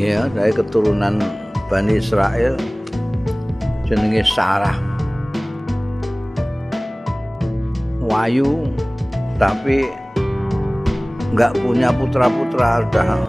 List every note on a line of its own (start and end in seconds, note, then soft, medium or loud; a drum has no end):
0.00 1.89 G2 medium
0.00 1.89 D3 medium
0.00 1.89 E3 medium
0.16 0.75 G1 medium
0.16 1.89 B3 medium
0.16 closed hi-hat medium
0.51 1.89 G4 medium
0.51 closed hi-hat medium
0.85 1.15 E1 loud
0.85 1.89 D5 medium
0.85 kick medium
0.85 closed hi-hat medium
1.20 1.89 E5 loud
1.20 snare loud
1.20 clap medium
1.20 closed hi-hat medium
1.55 1.84 A1 medium
1.55 1.89 B5 medium
1.55 kick medium
1.55 closed hi-hat medium
1.89 2.47 B1 loud
1.89 4.65 A2 medium
1.89 kick loud
1.89 closed hi-hat medium
2.22 4.64 E3 medium
2.22 closed hi-hat medium
2.57 4.64 F#3 medium
2.57 snare loud
2.57 clap loud
2.57 closed hi-hat medium
2.92 3.50 A1 medium
2.92 4.65 B3 medium
2.92 closed hi-hat medium
3.14 kick medium
3.26 4.64 A4 medium
3.26 kick medium
3.26 closed hi-hat medium
3.49 kick medium
3.61 3.90 B1 medium
3.61 4.65 E5 medium
3.61 closed hi-hat medium
3.84 kick medium
3.96 4.65 F#5 loud
3.96 snare loud
3.96 clap medium
3.96 closed hi-hat medium
4.17 kick medium
4.30 4.65 B5 medium
4.30 closed hi-hat medium
4.65 5.23 E1 loud
4.65 7.41 G2 medium
4.65 kick loud
4.65 closed hi-hat medium
4.99 7.40 D3 medium
4.99 kick loud
4.99 closed hi-hat medium
5.33 7.40 E3 medium
5.33 snare loud
5.33 clap loud
5.33 closed hi-hat medium
5.67 6.26 G1 medium
5.67 7.40 B3 medium
5.67 closed hi-hat medium
6.02 7.40 G4 medium
6.02 closed hi-hat medium
6.36 6.66 E1 loud
6.36 7.41 D5 medium
6.36 kick medium
6.36 closed hi-hat medium
6.72 7.41 E5 loud
6.72 snare loud
6.72 clap medium
6.72 closed hi-hat medium
7.06 7.36 A1 medium
7.06 7.41 B5 medium
7.06 kick medium
7.06 closed hi-hat medium
7.41 7.99 B1 loud
7.41 10.17 A2 medium
7.41 kick loud
7.41 closed hi-hat medium
7.74 10.16 E3 medium
7.74 closed hi-hat medium
8.09 10.16 F#3 medium
8.09 snare loud
8.09 clap loud
8.09 closed hi-hat medium
8.44 9.02 A1 medium
8.44 10.17 B3 medium
8.44 closed hi-hat medium
8.65 kick medium
8.78 10.16 A4 medium
8.78 kick medium
8.78 closed hi-hat medium
8.98 kick medium
8.98 closed hi-hat medium
9.12 9.42 B1 loud
9.12 10.16 E5 medium
9.12 closed hi-hat medium
9.36 kick medium
9.48 10.17 F#5 loud
9.48 snare loud
9.48 clap medium
9.48 closed hi-hat medium
9.69 kick medium
9.82 10.17 B5 medium
9.82 closed hi-hat medium
10.16 10.75 E1 loud
10.16 12.92 G2 medium
10.16 11.03 G3 medium
10.16 11.03 G4 loud
10.16 kick loud
10.16 closed hi-hat loud
10.51 12.92 D3 medium
10.51 kick loud
10.51 closed hi-hat medium
10.85 12.92 E3 medium
10.85 snare loud
10.85 clap loud
10.85 closed hi-hat medium
11.19 11.78 G1 medium
11.19 12.92 B3 loud
11.19 closed hi-hat medium
11.54 11.74 G3 medium
11.54 12.92 G4 medium
11.54 11.74 G4 medium
11.54 closed hi-hat medium
11.74 11.88 E3 medium
11.74 11.87 E4 medium
11.74 closed hi-hat medium
11.88 12.18 E1 loud
11.88 12.20 D4 medium
11.88 12.93 D5 medium
11.88 12.21 D5 medium
11.88 kick medium
11.88 closed hi-hat medium
12.22 12.54 E3 medium
12.22 12.54 E4 medium
12.22 12.92 E5 loud
12.22 snare loud
12.22 clap medium
12.22 closed hi-hat medium
12.58 12.88 A1 medium
12.58 12.92 B5 loud
12.58 kick medium
12.58 closed hi-hat medium
12.92 13.26 B1 loud
12.92 13.26 A2 medium
12.92 13.26 F#3 medium
12.92 13.26 F#4 loud
12.92 kick loud
12.92 closed hi-hat medium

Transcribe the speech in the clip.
ya dari keturunan Bani Israel jenenge Sarah Wayu tapi nggak punya putra-putra sudah